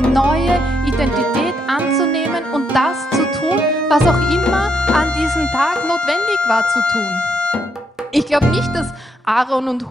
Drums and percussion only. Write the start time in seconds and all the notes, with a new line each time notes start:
0.04 darbuka tek, frame drum
0.47 darbuka tek, frame drum
1.36 darbuka tek, frame drum
1.82 darbuka ka
3.12 darbuka tek, frame drum
4.00 darbuka dum, frame drum
4.43 darbuka tek, frame drum
4.87 darbuka tek, frame drum
5.76 darbuka tek
6.21 darbuka ka
6.65 darbuka ka
7.54 darbuka tek, frame drum
7.76 darbuka ka
7.99 darbuka tek
8.20 darbuka ka
8.42 frame drum, darbuka dum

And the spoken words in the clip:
neue Identität anzunehmen und das zu tun, was auch immer an diesem Tag notwendig war zu tun. Ich glaube nicht, dass Aaron und